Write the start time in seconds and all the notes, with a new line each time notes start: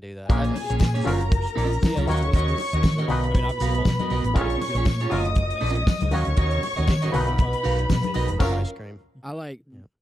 0.29 A#1 A#2 G#3 A#3 C#4 G#4 A#4 C#5 G#5, kick, closed hi-hat, muted conga
0.44 closed hi-hat
0.55 muted clean electric guitar stroke, open hi-hat, muted conga
0.70 A#1 A#3 C#4 G#4 C#5, closed hi-hat
0.80 A#2, muted clean electric guitar stroke, kick, snare, tambourine, high conga
0.94 A#3 C#4 G#4 C#5, closed hi-hat
1.04 F#1 F#3 C#4 F4 A#4 C#5 A#5, open hi-hat, low conga
1.19 muted clean electric guitar stroke, closed hi-hat
1.32 kick, closed hi-hat, muted conga
1.45 muted clean electric guitar stroke, closed hi-hat
1.55 A#1 C#4 F4 A#4 D#5, open hi-hat
1.70 muted clean electric guitar stroke, closed hi-hat
1.82 muted clean electric guitar stroke, kick, snare, tambourine, high conga
1.96 C#2 C#4 F4 A#4 C#5, closed hi-hat, high conga
2.06 D#2 D#3 A#3 C#4 F4 F#4 A#4 C#5 D#5 C#6, open hi-hat
2.14 F#4
2.22 D2, muted clean electric guitar stroke, closed hi-hat
2.33 D#2 C#4 F#4 A#4 D#5, kick, closed hi-hat, muted conga
2.48 closed hi-hat
2.58 muted clean electric guitar stroke, open hi-hat, muted conga
2.73 D#2 C#4 F#4 A#4 D#5, closed hi-hat
2.83 D#3, kick, snare, tambourine, high conga
2.98 C#4 F#4 A#4 D#5, closed hi-hat
3.08 B1 A#2 B2 B3 D#4 F#4 A#4 B4 D#5 B5, open hi-hat, low conga
3.24 muted clean electric guitar stroke, closed hi-hat
3.35 kick, closed hi-hat, muted conga
3.49 muted clean electric guitar stroke, closed hi-hat
3.60 B1 B3 F#4 A#4 F5, open hi-hat
3.75 muted clean electric guitar stroke, closed hi-hat
3.85 B2, muted clean electric guitar stroke, kick, snare, tambourine, high conga
3.99 B3 F#4 A#4 D#5, closed hi-hat, high conga
4.10 B1 B3 F#4 A#4 D#5, open hi-hat
4.24 A1, muted clean electric guitar stroke, closed hi-hat
4.34 A#1 A#2 G#3 C4 C#4 F4 G#4 A#4 C#5 C#6, kick, closed hi-hat
4.41 C#4
4.50 closed hi-hat
4.61 muted clean electric guitar stroke, open hi-hat, muted conga
4.75 A#1 C#4 F4 G#4 C#5, closed hi-hat
4.85 A#2, muted clean electric guitar stroke, kick, snare, tambourine, high conga
5.00 C#4 F4 G#4 C#5, closed hi-hat
5.10 F#1 F#3 C#4 F4 A#4 C#5 D#5 D#6, open hi-hat, low conga
5.25 muted clean electric guitar stroke, closed hi-hat
5.35 kick, closed hi-hat, muted conga
5.50 muted clean electric guitar stroke, closed hi-hat
5.61 A#1 C#4 F4 A#4 D#5, open hi-hat
5.75 muted clean electric guitar stroke, closed hi-hat
5.87 muted clean electric guitar stroke, kick, snare, tambourine, high conga
6.00 C#2, muted clean electric guitar stroke, closed hi-hat, high conga
6.11 D#2 D#3 A#3 C#4 F#4 A#4 C#5 D#5 C#6, open hi-hat
6.25 D2, muted clean electric guitar stroke, closed hi-hat
6.37 D#2 C#4 F#4 A#4 D#5, kick, closed hi-hat
6.51 closed hi-hat
6.62 muted clean electric guitar stroke, open hi-hat, muted conga
6.76 D#2 C#4 F#4 A#4 D#5, closed hi-hat
6.88 D#3, muted clean electric guitar stroke, kick, snare, tambourine, high conga
7.02 C#4 F#4 A#4 D#5, closed hi-hat
7.12 B1 A#2 B2 C#4 D#4 F#4 A#4 B4 D#5 B5, open hi-hat, low conga
7.20 D#4
7.27 muted clean electric guitar stroke, closed hi-hat
7.38 kick, closed hi-hat, muted conga
7.52 muted clean electric guitar stroke, closed hi-hat
7.63 B1 D#4 F#4 A#4 F5, open hi-hat
7.78 muted clean electric guitar stroke, closed hi-hat
7.90 B2, kick, snare, tambourine, high conga
8.02 muted clean electric guitar stroke, closed hi-hat, high conga
8.14 B1 D#4 F#4 A#4 D#5, open hi-hat
8.28 F1, muted clean electric guitar stroke, closed hi-hat
8.39 F#1 F#3 C#4 F4 A#4 C#5 F5, kick, crash, tambourine, muted conga